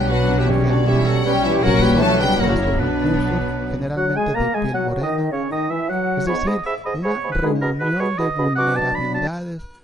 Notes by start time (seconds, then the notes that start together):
Already playing: B1 B2 G3 G5
0.10 F#3 D4 F#4 B4 F#5
0.39 E3 E4 G4 E5
0.49 B2 G3 C#4 C#5
0.68 D3 D4 F#4 D5
0.87 E3 G3 C#4 E4 G4 C#5 E5
1.06 F#3 F#4 A4 F#5
1.25 G3 C#4 G4 B4 C#5 G5
1.44 E3 E4 G4 E5
1.62 A#1 A#2 F#3 C#4 F#4 A#4 C#5 F#5
1.81 G3 G4 B4 G5
2.00 B1 B2 F#3 A3 D4 A4 B4 C#5 A5
2.20 G3 G4 B4 G5
2.38 F#1 F#2 F#3 A#3 E4 F#4 A#4 F#5
2.48 D3 D4 F#4 D5
2.58 C#3 C#4 E4 C#5
2.78 B1 B2 F#3 B3 D4 B4
3.96 F#3 F#4 F#5
4.16 G#3 G#4 G#5
4.35 A#3 A#4 A#5
4.54 G#3 G#4 G#5
4.73 F#3 F#4 F#5
5.02 D#3 D#4 D#5
5.31 C#3 C#4 C#5
5.50 D#3 D#4 D#5
5.69 E3 E4 E5
5.89 F#3 F#4 F#5
6.27 G#2 B3 D#4 G#4 C#5 B5
6.46 G#2 G#4 D#5 B5
6.66 G#2 G#4 E5 B5
6.84 G#2 G#4 D#5 B5
7.03 G#2 G#4 C#5 B5
7.24 G#2 G#4 B5
7.32 B4
7.42 B2 G#3 D#4 G#4 B5
7.61 B2 G#4 A#4 B5
7.80 B2 G#4 B4 B5
8.00 B2 G#4 C#5 B5
8.18 B2 G#4 D#5 B5
8.39 B2 G#4 B5
8.55 B2 F#3 D4 F#4 F#5 D6
8.76 A5
8.95 B5
9.14 A5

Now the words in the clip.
indigentes, personas de escasos recursos, generalmente de piel morena, es decir, una reunión de vulnerabilidades